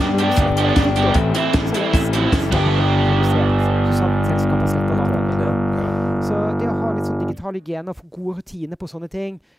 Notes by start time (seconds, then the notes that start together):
0.00 G2 G3 B3 D4 G4
0.18 G3 B3 D4 G4, closed hi-hat
0.36 G1 G2 D3 G3 B3 D4 G4, kick, closed hi-hat
0.56 G3 B3 D4 G4, closed hi-hat
0.75 G1 G3 B3 D4 G4, kick, snare, closed hi-hat
0.96 B3 D4 G4, closed hi-hat
1.14 A1 A2 E3 C4 E4 A4, kick, closed hi-hat
1.33 E3 C4 E4 A4, closed hi-hat
1.53 A1 E3 C4 E4 A4, kick, snare, closed hi-hat
1.73 E3 C4 E4 A4, closed hi-hat
1.92 A1 A2 E3 C4 E4 A4, kick, closed hi-hat
2.11 E3 C4 E4 A4, closed hi-hat
2.31 F#1 E3 C4 E4 A4, kick, snare, closed hi-hat
2.50 G1 G2 D3 G3 B3 D4 G4, kick, ride